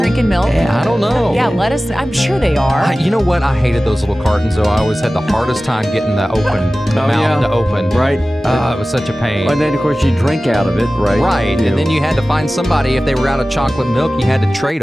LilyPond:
<<
  \new Staff \with { instrumentName = "Steel-string acoustic guitar" } { \time 4/4 \key ees \major \tempo 4 = 114 f''8. d''8. c''8 bes'4 r4 | f''8. ees''16 g''8 f''8 ees''4. r8 | ges''8. f''16 ges''8 d''8 c''8 bes'8 ees''8. r16 | ees''8. c''16 d''8 c''4. aes'4 |
ees''4 d''4 c''4 bes'8 f''8 | d''8 c''8 c''8 d''8 bes'8 c''8 bes'4 | ees''4 d''4 c''4 g'4 | }
  \new Staff \with { instrumentName = "Steel-string acoustic guitar" } { \time 4/4 \key ees \major <bes, f bes d' bes'>8 <f bes d' bes'>16 <bes d' bes'>16 <bes, f bes d' bes'>8 <f bes d' bes'>16 <bes d' bes'>8 <bes d' bes'>16 <f bes d' bes'>8 <bes, f bes d' bes'>16 <bes d' bes'>16 <f bes d' bes'>16 <bes d' bes'>16 | <c ees aes c' aes'>8 <ees aes c' aes'>16 <aes c' aes'>16 <c ees aes c' aes'>8 <ees aes c' aes'>16 <aes c' aes'>8 <aes c' aes'>16 <ees aes c' aes'>8 <c ees aes c' aes'>16 <aes c' aes'>16 <ees aes c' aes'>16 <aes c' aes'>16 | <ees bes ees' ges'>8 <ees bes ees' ges'>16 <bes ees' ges'>16 <ees bes ees' ges'>8 <ees bes ees' ges'>16 <bes ees' ges'>8 <bes ees' ges'>16 <ees bes ees' ges'>8 <ees bes ees' ges'>16 <bes ees' ges'>16 <ees bes ees' ges'>8 | <aes, ees aes c' ees' aes'>8 <aes c' ees' aes'>16 <aes c' ees' aes'>16 <aes, ees aes c' ees' aes'>8 <aes c' ees' aes'>16 <aes c' ees' aes'>8 <aes c' ees' aes'>16 <aes c' ees' aes'>8 <aes, ees aes c' ees' aes'>16 <aes c' ees' aes'>16 <aes c' ees' aes'>8 |
<ees g bes ees' f'>8 <g bes ees' f'>8 <ees g bes ees' f'>8. <bes ees' f'>16 <g bes ees' f'>16 <bes ees' f'>16 <g bes ees' f'>8 <ees g bes ees' f'>8 <g bes ees' f'>16 <bes ees' f'>16 | <bes, d f bes c' f'>8 <f bes c' f'>8 <bes, d f bes c' f'>8. <f bes c' f'>16 <f bes c' f'>16 <f bes c' f'>16 <f bes c' f'>8 <bes, d f bes c' f'>8 <f bes c' f'>16 <f bes c' f'>16 | <g, d g bes d' g'>8 <g bes d' g'>8 <g, d g bes d' g'>8. <g bes d' g'>16 <g bes d' g'>16 <g bes d' g'>16 <g bes d' g'>8 <g, d g bes d' g'>8 <g bes d' g'>16 <g bes d' g'>16 | }
  \new Staff \with { instrumentName = "Upright bass" } { \clef bass \time 4/4 \key ees \major bes,,8 bes,,8 bes,4 bes,,2 | c,8 c,8 c4 c,2 | ees,8 ees,8 ees4 ees,2 | aes,,8 aes,,8 aes,4 aes,,8 g,8 f,8 ees,8 |
ees,2 bes,,4 f,8 r8 | bes,,2 f,4 aes,,8 r8 | g,,2 d,4 g,8 r8 | }
>>